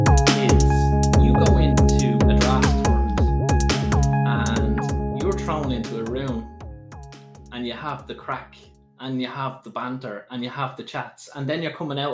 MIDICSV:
0, 0, Header, 1, 4, 480
1, 0, Start_track
1, 0, Tempo, 428571
1, 1271, Time_signature, 4, 2, 24, 8
1, 13532, End_track
2, 0, Start_track
2, 0, Title_t, "Tine electric piano"
2, 0, Program_c, 0, 4
2, 0, Note_on_c, 0, 49, 84
2, 69, Note_on_c, 0, 80, 91
2, 310, Note_on_c, 0, 56, 90
2, 538, Note_off_c, 0, 49, 0
2, 551, Note_on_c, 0, 49, 82
2, 774, Note_off_c, 0, 80, 0
2, 788, Note_on_c, 0, 80, 93
2, 1020, Note_off_c, 0, 56, 0
2, 1034, Note_on_c, 0, 56, 78
2, 1254, Note_off_c, 0, 49, 0
2, 1267, Note_on_c, 0, 49, 93
2, 1494, Note_off_c, 0, 80, 0
2, 1507, Note_on_c, 0, 80, 91
2, 1736, Note_off_c, 0, 56, 0
2, 1749, Note_on_c, 0, 56, 91
2, 1985, Note_off_c, 0, 49, 0
2, 1999, Note_on_c, 0, 49, 77
2, 2467, Note_off_c, 0, 56, 0
2, 2480, Note_on_c, 0, 56, 86
2, 2696, Note_off_c, 0, 49, 0
2, 2709, Note_on_c, 0, 49, 87
2, 2949, Note_off_c, 0, 80, 0
2, 3186, Note_on_c, 0, 80, 107
2, 3190, Note_off_c, 0, 49, 0
2, 3196, Note_off_c, 0, 56, 0
2, 3667, Note_on_c, 0, 49, 81
2, 3900, Note_off_c, 0, 80, 0
2, 3913, Note_on_c, 0, 80, 93
2, 4143, Note_on_c, 0, 56, 87
2, 4378, Note_off_c, 0, 49, 0
2, 4391, Note_on_c, 0, 49, 86
2, 4612, Note_off_c, 0, 80, 0
2, 4626, Note_on_c, 0, 80, 96
2, 4857, Note_off_c, 0, 56, 0
2, 4871, Note_on_c, 0, 56, 81
2, 5097, Note_off_c, 0, 49, 0
2, 5111, Note_on_c, 0, 49, 100
2, 5341, Note_off_c, 0, 80, 0
2, 5354, Note_on_c, 0, 80, 93
2, 5582, Note_off_c, 0, 56, 0
2, 5595, Note_on_c, 0, 56, 88
2, 5819, Note_off_c, 0, 49, 0
2, 5832, Note_on_c, 0, 49, 86
2, 6295, Note_off_c, 0, 56, 0
2, 6309, Note_on_c, 0, 56, 83
2, 6543, Note_off_c, 0, 49, 0
2, 6557, Note_on_c, 0, 49, 86
2, 6792, Note_off_c, 0, 80, 0
2, 7030, Note_off_c, 0, 56, 0
2, 7032, Note_on_c, 0, 80, 98
2, 7034, Note_off_c, 0, 49, 0
2, 7503, Note_on_c, 0, 49, 83
2, 7735, Note_off_c, 0, 80, 0
2, 7748, Note_on_c, 0, 80, 91
2, 7989, Note_on_c, 0, 56, 92
2, 8218, Note_off_c, 0, 49, 0
2, 8231, Note_on_c, 0, 49, 84
2, 8454, Note_off_c, 0, 80, 0
2, 8467, Note_on_c, 0, 80, 94
2, 8700, Note_off_c, 0, 56, 0
2, 8713, Note_on_c, 0, 56, 78
2, 8934, Note_off_c, 0, 49, 0
2, 8947, Note_on_c, 0, 49, 91
2, 9175, Note_off_c, 0, 80, 0
2, 9188, Note_on_c, 0, 80, 96
2, 9416, Note_off_c, 0, 56, 0
2, 9430, Note_on_c, 0, 56, 95
2, 9666, Note_off_c, 0, 49, 0
2, 9679, Note_on_c, 0, 49, 75
2, 10147, Note_off_c, 0, 56, 0
2, 10160, Note_on_c, 0, 56, 89
2, 10377, Note_off_c, 0, 49, 0
2, 10391, Note_on_c, 0, 49, 86
2, 10629, Note_off_c, 0, 80, 0
2, 10871, Note_off_c, 0, 49, 0
2, 10875, Note_off_c, 0, 56, 0
2, 13532, End_track
3, 0, Start_track
3, 0, Title_t, "808-style bass"
3, 0, Program_c, 1, 38
3, 70, Note_on_c, 1, 49, 103
3, 531, Note_off_c, 1, 49, 0
3, 550, Note_on_c, 1, 37, 99
3, 1242, Note_off_c, 1, 37, 0
3, 1271, Note_on_c, 1, 37, 114
3, 1501, Note_off_c, 1, 37, 0
3, 1511, Note_on_c, 1, 40, 104
3, 1633, Note_off_c, 1, 40, 0
3, 1638, Note_on_c, 1, 37, 101
3, 1976, Note_off_c, 1, 37, 0
3, 1990, Note_on_c, 1, 37, 105
3, 2221, Note_off_c, 1, 37, 0
3, 2470, Note_on_c, 1, 37, 101
3, 2931, Note_off_c, 1, 37, 0
3, 2950, Note_on_c, 1, 49, 106
3, 3181, Note_off_c, 1, 49, 0
3, 3190, Note_on_c, 1, 37, 104
3, 3430, Note_on_c, 1, 35, 101
3, 3447, Note_off_c, 1, 37, 0
3, 3551, Note_off_c, 1, 35, 0
3, 3557, Note_on_c, 1, 37, 104
3, 3798, Note_on_c, 1, 49, 104
3, 3815, Note_off_c, 1, 37, 0
3, 3905, Note_off_c, 1, 49, 0
3, 3910, Note_on_c, 1, 37, 105
3, 4151, Note_on_c, 1, 49, 101
3, 4167, Note_off_c, 1, 37, 0
3, 4278, Note_on_c, 1, 37, 99
3, 4295, Note_off_c, 1, 49, 0
3, 4385, Note_off_c, 1, 37, 0
3, 4390, Note_on_c, 1, 49, 109
3, 4870, Note_on_c, 1, 39, 99
3, 4887, Note_off_c, 1, 49, 0
3, 5098, Note_off_c, 1, 39, 0
3, 5110, Note_on_c, 1, 37, 112
3, 5341, Note_off_c, 1, 37, 0
3, 5350, Note_on_c, 1, 49, 110
3, 5470, Note_off_c, 1, 49, 0
3, 5477, Note_on_c, 1, 37, 106
3, 5717, Note_on_c, 1, 49, 105
3, 5734, Note_off_c, 1, 37, 0
3, 5825, Note_off_c, 1, 49, 0
3, 5830, Note_on_c, 1, 37, 105
3, 6291, Note_off_c, 1, 37, 0
3, 6310, Note_on_c, 1, 44, 103
3, 6551, Note_on_c, 1, 49, 110
3, 6567, Note_off_c, 1, 44, 0
3, 6679, Note_on_c, 1, 44, 100
3, 6695, Note_off_c, 1, 49, 0
3, 6785, Note_off_c, 1, 44, 0
3, 6791, Note_on_c, 1, 44, 103
3, 7021, Note_off_c, 1, 44, 0
3, 7030, Note_on_c, 1, 37, 103
3, 7272, Note_on_c, 1, 39, 100
3, 7289, Note_off_c, 1, 37, 0
3, 7392, Note_off_c, 1, 39, 0
3, 7398, Note_on_c, 1, 44, 101
3, 7736, Note_off_c, 1, 44, 0
3, 7750, Note_on_c, 1, 49, 106
3, 8211, Note_off_c, 1, 49, 0
3, 8229, Note_on_c, 1, 37, 102
3, 8921, Note_off_c, 1, 37, 0
3, 8950, Note_on_c, 1, 37, 108
3, 9181, Note_off_c, 1, 37, 0
3, 9191, Note_on_c, 1, 40, 104
3, 9311, Note_off_c, 1, 40, 0
3, 9317, Note_on_c, 1, 37, 101
3, 9656, Note_off_c, 1, 37, 0
3, 9670, Note_on_c, 1, 37, 107
3, 9901, Note_off_c, 1, 37, 0
3, 13532, End_track
4, 0, Start_track
4, 0, Title_t, "Drums"
4, 67, Note_on_c, 9, 42, 65
4, 70, Note_on_c, 9, 36, 91
4, 179, Note_off_c, 9, 42, 0
4, 182, Note_off_c, 9, 36, 0
4, 196, Note_on_c, 9, 42, 83
4, 308, Note_off_c, 9, 42, 0
4, 311, Note_on_c, 9, 38, 114
4, 311, Note_on_c, 9, 42, 80
4, 423, Note_off_c, 9, 38, 0
4, 423, Note_off_c, 9, 42, 0
4, 550, Note_on_c, 9, 36, 95
4, 552, Note_on_c, 9, 42, 76
4, 662, Note_off_c, 9, 36, 0
4, 664, Note_off_c, 9, 42, 0
4, 673, Note_on_c, 9, 42, 76
4, 785, Note_off_c, 9, 42, 0
4, 1157, Note_on_c, 9, 42, 85
4, 1269, Note_off_c, 9, 42, 0
4, 1270, Note_on_c, 9, 42, 82
4, 1271, Note_on_c, 9, 36, 117
4, 1382, Note_off_c, 9, 42, 0
4, 1383, Note_off_c, 9, 36, 0
4, 1635, Note_on_c, 9, 42, 69
4, 1638, Note_on_c, 9, 36, 103
4, 1747, Note_off_c, 9, 42, 0
4, 1750, Note_off_c, 9, 36, 0
4, 1987, Note_on_c, 9, 42, 68
4, 1990, Note_on_c, 9, 36, 94
4, 2099, Note_off_c, 9, 42, 0
4, 2102, Note_off_c, 9, 36, 0
4, 2116, Note_on_c, 9, 42, 76
4, 2228, Note_off_c, 9, 42, 0
4, 2231, Note_on_c, 9, 42, 81
4, 2343, Note_off_c, 9, 42, 0
4, 2470, Note_on_c, 9, 36, 97
4, 2582, Note_off_c, 9, 36, 0
4, 2711, Note_on_c, 9, 38, 107
4, 2823, Note_off_c, 9, 38, 0
4, 2949, Note_on_c, 9, 37, 96
4, 2949, Note_on_c, 9, 38, 68
4, 2950, Note_on_c, 9, 36, 89
4, 2950, Note_on_c, 9, 42, 80
4, 3061, Note_off_c, 9, 37, 0
4, 3061, Note_off_c, 9, 38, 0
4, 3062, Note_off_c, 9, 36, 0
4, 3062, Note_off_c, 9, 42, 0
4, 3189, Note_on_c, 9, 42, 84
4, 3190, Note_on_c, 9, 36, 118
4, 3301, Note_off_c, 9, 42, 0
4, 3302, Note_off_c, 9, 36, 0
4, 3557, Note_on_c, 9, 36, 104
4, 3669, Note_off_c, 9, 36, 0
4, 3906, Note_on_c, 9, 42, 67
4, 3910, Note_on_c, 9, 36, 90
4, 4018, Note_off_c, 9, 42, 0
4, 4022, Note_off_c, 9, 36, 0
4, 4036, Note_on_c, 9, 42, 85
4, 4148, Note_off_c, 9, 42, 0
4, 4150, Note_on_c, 9, 38, 115
4, 4150, Note_on_c, 9, 42, 79
4, 4262, Note_off_c, 9, 38, 0
4, 4262, Note_off_c, 9, 42, 0
4, 4390, Note_on_c, 9, 36, 94
4, 4391, Note_on_c, 9, 42, 73
4, 4502, Note_off_c, 9, 36, 0
4, 4503, Note_off_c, 9, 42, 0
4, 4513, Note_on_c, 9, 42, 74
4, 4625, Note_off_c, 9, 42, 0
4, 4997, Note_on_c, 9, 42, 86
4, 5109, Note_off_c, 9, 42, 0
4, 5109, Note_on_c, 9, 42, 84
4, 5110, Note_on_c, 9, 36, 121
4, 5221, Note_off_c, 9, 42, 0
4, 5222, Note_off_c, 9, 36, 0
4, 5475, Note_on_c, 9, 42, 70
4, 5477, Note_on_c, 9, 36, 103
4, 5587, Note_off_c, 9, 42, 0
4, 5589, Note_off_c, 9, 36, 0
4, 5827, Note_on_c, 9, 42, 63
4, 5830, Note_on_c, 9, 36, 96
4, 5939, Note_off_c, 9, 42, 0
4, 5942, Note_off_c, 9, 36, 0
4, 5957, Note_on_c, 9, 42, 79
4, 6032, Note_off_c, 9, 42, 0
4, 6032, Note_on_c, 9, 42, 62
4, 6113, Note_off_c, 9, 42, 0
4, 6113, Note_on_c, 9, 42, 47
4, 6225, Note_off_c, 9, 42, 0
4, 6310, Note_on_c, 9, 36, 94
4, 6422, Note_off_c, 9, 36, 0
4, 6551, Note_on_c, 9, 38, 106
4, 6663, Note_off_c, 9, 38, 0
4, 6790, Note_on_c, 9, 37, 97
4, 6791, Note_on_c, 9, 36, 91
4, 6791, Note_on_c, 9, 42, 79
4, 6902, Note_off_c, 9, 37, 0
4, 6903, Note_off_c, 9, 36, 0
4, 6903, Note_off_c, 9, 42, 0
4, 7030, Note_on_c, 9, 36, 124
4, 7030, Note_on_c, 9, 42, 80
4, 7142, Note_off_c, 9, 36, 0
4, 7142, Note_off_c, 9, 42, 0
4, 7397, Note_on_c, 9, 36, 105
4, 7509, Note_off_c, 9, 36, 0
4, 7747, Note_on_c, 9, 42, 67
4, 7750, Note_on_c, 9, 36, 90
4, 7859, Note_off_c, 9, 42, 0
4, 7862, Note_off_c, 9, 36, 0
4, 7876, Note_on_c, 9, 42, 80
4, 7988, Note_off_c, 9, 42, 0
4, 7990, Note_on_c, 9, 38, 112
4, 7991, Note_on_c, 9, 42, 81
4, 8102, Note_off_c, 9, 38, 0
4, 8103, Note_off_c, 9, 42, 0
4, 8230, Note_on_c, 9, 36, 92
4, 8231, Note_on_c, 9, 42, 78
4, 8342, Note_off_c, 9, 36, 0
4, 8343, Note_off_c, 9, 42, 0
4, 8354, Note_on_c, 9, 42, 72
4, 8466, Note_off_c, 9, 42, 0
4, 8837, Note_on_c, 9, 42, 85
4, 8949, Note_off_c, 9, 42, 0
4, 8949, Note_on_c, 9, 42, 85
4, 8950, Note_on_c, 9, 36, 121
4, 9061, Note_off_c, 9, 42, 0
4, 9062, Note_off_c, 9, 36, 0
4, 9315, Note_on_c, 9, 42, 73
4, 9317, Note_on_c, 9, 36, 103
4, 9427, Note_off_c, 9, 42, 0
4, 9429, Note_off_c, 9, 36, 0
4, 9667, Note_on_c, 9, 42, 65
4, 9670, Note_on_c, 9, 36, 93
4, 9779, Note_off_c, 9, 42, 0
4, 9782, Note_off_c, 9, 36, 0
4, 9796, Note_on_c, 9, 42, 76
4, 9908, Note_off_c, 9, 42, 0
4, 13532, End_track
0, 0, End_of_file